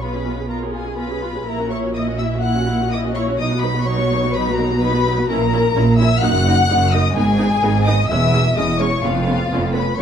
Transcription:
Already playing: B1 B2
0.01 B3 F4 B4 B5
0.14 C#4 G#4
0.26 B3 F4
0.37 C#4 G#4
0.49 B3 F4 A#4 A#5
0.61 C#4 G#4
0.72 B3 F4 G#4 G#5
0.85 C#4 G#4
0.98 B3 F4 B4 B5
1.09 C#4 G#4
1.22 B3 F4
1.34 C#4 G#4
1.46 A#1 A#2 A#3 E4 A#4 A#5
1.58 C#4 F#4
1.70 A#3 E4 C#5 C#6
1.83 C#4 F#4
1.94 A#3 E4 D#5 D#6
2.08 C#4 F#4
2.18 A#3 E4 E5 E6
2.33 C#4 F#4
2.42 A#3 E4 F#5 F#6
2.55 C#4 F#4
2.68 A#3 E4
2.79 C#4 F#4
2.90 A#3 E4 D#5 D#6
3.03 C#4 F#4
3.15 A#3 E4 C#5 C#6
3.27 C#4 F#4
3.38 B1 B2 F#3 D#4 D#5 D#6
3.52 B3 F#4
3.61 F#3 D#4 B4 B5
3.75 B3 F#4
3.85 F#3 D#4 C#5 C#6
3.99 B3 F#4
4.11 F#3 D#4
4.24 B3 F#4
4.33 F#3 D#4 B4 B5
4.48 B3 F#4
4.56 F#3 D#4 A#4 A#5
4.70 B3 F#4
4.80 F#3 D#4 B4 B5
4.93 B3 F#4
5.05 F#3 D#4
5.17 B3 F#4
5.28 A#1 A#2 C#4 E4 A#4 A#5
5.53 C#4 E4
5.75 A#1 A#2 C#4 E4
5.98 C#4 E4 E5 E6
6.21 F#1 F#2 A#3 D#4 F#5 F#6
6.47 A#3 D#4
6.69 F#1 F#2 A#3 D#4
6.92 A#3 D#4 D#5 D#6
7.14 G#1 G#2 B3 D#4 G#4 G#5
7.39 B3 D#4
7.62 G#1 G#2 B3 D#4
7.86 B3 D#4 D#5 D#6
8.09 E1 E2 G#3 C#4 E5 E6
8.34 G#3 C#4
8.56 E1 E2 G#3 C#4 D#5 D#6
8.80 G#3 C#4 C#5 C#6
9.03 F1 F2 B3 C#4 F4 F5
9.29 B3 C#4
9.51 F1 F2 B3 C#4
9.73 B3 C#4 B4 B5
9.98 F#2 C#5 C#6

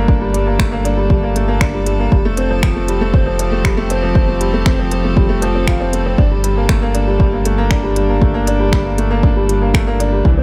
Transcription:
Already playing: G1 G3 A3 A#3 D4 A4
0.08 D4, kick
0.21 G3
0.34 G3, closed hi-hat
0.47 A#3
0.59 A3, finger snap, kick
0.72 A#3
0.85 D4, closed hi-hat
0.97 G3
1.10 G3, kick
1.23 A#3
1.35 A3, closed hi-hat
1.48 A#3
1.61 D4, finger snap, kick
1.74 G3
1.86 G3, closed hi-hat
1.99 A#3
2.12 F1 F3 G3, kick
2.25 A3 C4
2.37 C4, closed hi-hat
2.50 F3 G4
2.63 F3, finger snap, kick
2.76 A3
2.88 G3, closed hi-hat
3.01 A3
3.14 C4, kick
3.26 F3
3.39 F3, closed hi-hat
3.52 A3
3.64 G3, finger snap, kick
3.77 A3
3.90 C4, closed hi-hat
4.03 F3
4.15 F3, kick
4.28 A3
4.41 G3, closed hi-hat
4.53 A3
4.66 C4, finger snap, kick
4.79 F3
4.91 F3, closed hi-hat
5.04 A3
5.16 G3, kick
5.29 A3
5.42 F3, closed hi-hat
5.55 C4
5.67 F4, finger snap, kick
5.80 C4
5.93 A3, closed hi-hat
6.06 C4
6.18 G1 G3 D4, kick
6.31 G3
6.38 D4
6.44 G3, closed hi-hat
6.57 A#3
6.69 A3, finger snap, kick
6.82 A#3
6.94 D4, closed hi-hat
7.07 G3
7.20 G3, kick
7.33 A#3
7.45 A3, closed hi-hat
7.58 A#3
7.71 D4, finger snap, kick
7.83 G3
7.96 G3, closed hi-hat
8.09 A#3
8.22 A3, kick
8.34 A#3
8.47 D4, closed hi-hat
8.60 G3
8.72 G3, finger snap, kick
8.85 A#3
8.98 A3, closed hi-hat
9.11 A#3
9.23 D4, kick
9.36 G3
9.49 G3, closed hi-hat
9.62 A#3
9.74 A3, finger snap, kick
9.87 A#3
10.00 D4, closed hi-hat
10.12 G3
10.25 C2 E3 C4, kick
10.37 C4

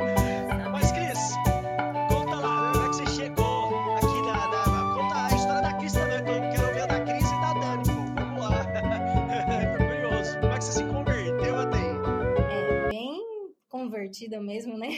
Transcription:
Already playing: G2 G3 B4 E5
0.01 B4 D5 B5
0.15 B3 G4 B4 D5 G5 B5, bombo low, shaker
0.49 G3 B4 D5 G5 B5, bombo rim, bombo low
0.65 B4 D5 B5
0.80 B2 B4 D5 F#5, bombo low, shaker
1.13 D4 B4 D5 E5 F#5 A5
1.29 D5 F#5 B5
1.45 F#4 B4 D5 F#5, bombo low, shaker
1.62 D5 F#5
1.78 D4 B4 D5 F#5, bombo rim
1.93 D5 F#5 A5
2.09 D3 A4 D5 F#5, bombo low, shaker
2.26 F#5 B5
2.41 D4 A4 D5 F#5 A5 D6
2.57 D5 F#5
2.74 F#4 A4 D5 F#5, bombo low, shaker
3.05 D4 A4 D5 F#5, bombo rim, bombo low
3.22 D5 F#5
3.36 A2 E4 A4 C#5 E5 A5, bombo low, shaker
3.70 A3 E4 A4 E5 F#5 A5 B5
3.85 E4 A4 E5 A5
4.01 C#4 E4 A4 C#5 E5 A5 C#6, bombo low, shaker
4.05 A5
4.33 A3 E4 A4 E5 A5 C#6, bombo rim, bombo low
4.51 E4 A4 G5 A5 D6
4.65 G2 G4 B4 D5 G5 B5, bombo low, shaker
4.98 G3 B4 D5 G5 B5
5.14 B4 D5 F#5 A5 B5
5.28 B3 G4 B4 D5 G5, bombo low, shaker
5.32 D5 B5
5.61 G3 B4 D5 G5 B5, bombo low
5.78 B4 D5 B5
5.93 B2 B4 D5 F#5, bombo low, shaker
6.23 D4 B4 E5
6.28 D5 F#5
6.39 D5 F#5
6.44 D5
6.56 F#4 B4 D5 F#5, bombo low, shaker
6.73 B4 E5
6.80 D5 F#5
6.87 D4 B4 E5, bombo rim, bombo low
6.91 B4 D5 F#5
7.05 D5 F#5
7.20 B2 B4 D5 F#5 B5, bombo low, shaker
7.24 F#5
7.54 B3 B4 D5 F#5
7.71 D5 F#5
7.84 D4 B4 D5, bombo low, shaker
7.89 F#5
8.17 B3 B4 D5 F#5, bombo rim, bombo low
8.36 D5 F#5
8.50 F#2 A#4 C#5 F#5, bombo low
8.65 E5
8.83 F#3 A#3 C#4 A#4 C#5 F#5, bombo low
8.97 C#5 F#5
9.14 C#3 A#4 C#5 F#5, bombo low
9.27 F#5
9.47 F#3 A#3 C#4 A#4 C#5 F#5, bombo low
9.59 E5, bombo low
9.63 C#5 F#5
9.75 D3 D5
9.80 A4 D5 F#5, bombo low
10.09 A3 D4 F#4 A4 D5 F#5, bombo low
10.26 D5 F#5
10.42 A2 A4 D5 F#5, bombo low
10.75 A3 D4 F#4 A4 D5 F#5, bombo low
10.91 D5 F#5, bombo low
11.06 B2 B4 D5 F#5, bombo low
11.24 B4
11.38 B3 D4 F#4 B4 D5 F#5, bombo low
11.53 A4 D5 F#5
11.71 F#2 B4 D5 F#5, bombo low
11.81 B4
11.92 A4
12.03 B3 D4 F#4 B4 D5 F#5, bombo low
12.20 B4 D5 F#5, bombo low
12.36 C#3 G#4 C#5 F5, bombo low
12.41 G#4
12.67 G#3 C#4 F4 G#4 C#5 F5, bombo low
12.84 C#5 F5, bombo low

